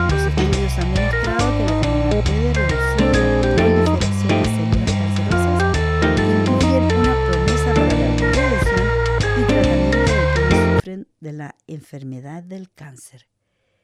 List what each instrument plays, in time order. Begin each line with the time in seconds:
0.09 tonewheel organ D2 G4, kick, ride
0.37 snare, ride
0.52 tonewheel organ C2, kick, hi-hat pedal, ride
0.81 ride
0.95 tonewheel organ A#1 D5, kick, ride
1.13 tonewheel organ A#4
1.24 tonewheel organ A#1 F4, ride
1.38 tonewheel organ G#1 D4, kick, hi-hat pedal, ride
1.67 tonewheel organ D#4, ride
1.82 tonewheel organ A#1 D4, kick, ride
2.11 tonewheel organ G#3, ride
2.25 tonewheel organ D2, kick, hi-hat pedal, ride
2.54 tonewheel organ C5, ride
2.69 tonewheel organ C2 A#4, kick, ride
2.97 hollow-body jazz guitar G#3 C4 D4, tonewheel organ A4, ride
3.13 tonewheel organ A#1 G#4, kick, hi-hat pedal, ride
3.43 tonewheel organ G4, ride
3.56 tonewheel organ F2 A4, hollow-body jazz guitar F3 A3 D#4 G4, kick, ride
3.86 tonewheel organ D#4, ride
4.00 tonewheel organ G2, kick, hi-hat pedal, ride
4.29 hollow-body jazz guitar F3 A3 D#4 G4, ride
4.44 tonewheel organ A2, kick, ride
4.72 kick, ride
4.87 tonewheel organ G2, kick, hi-hat pedal, ride
5.16 ride
5.30 tonewheel organ F2 F4, kick, ride
5.60 tonewheel organ G4, ride
5.73 tonewheel organ D#2 A4, kick, hi-hat pedal, ride
6.02 hollow-body jazz guitar F3 A3 D#4 G4, tonewheel organ A#4, ride
6.17 tonewheel organ G2 A4, kick, ride
6.46 tonewheel organ C4, ride
6.60 tonewheel organ F2 D#4, kick, hi-hat pedal, ride
6.89 tonewheel organ A4, ride
7.03 tonewheel organ C2, kick, ride
7.33 ride
7.47 tonewheel organ D2, kick, hi-hat pedal, ride
7.76 hollow-body jazz guitar E3 A#3 D4, ride
7.89 tonewheel organ A#1, kick, ride
8.18 tonewheel organ A#4, ride
8.33 tonewheel organ C2 C5, kick, hi-hat pedal, ride
8.62 tonewheel organ C2, kick, ride
8.66 tonewheel organ A#4
8.77 tonewheel organ A#1, kick, ride
9.06 ride
9.20 tonewheel organ G#1 G#4, kick, hi-hat pedal, ride
9.48 hollow-body jazz guitar G#3 C4 D4, ride
9.63 tonewheel organ C2, kick, ride
9.92 tonewheel organ A#4, ride
10.07 tonewheel organ D2 C5, kick, hi-hat pedal, ride
10.36 tonewheel organ A#4, ride
10.50 tonewheel organ F2, hollow-body jazz guitar F3 A3 D#4 G4, kick, ride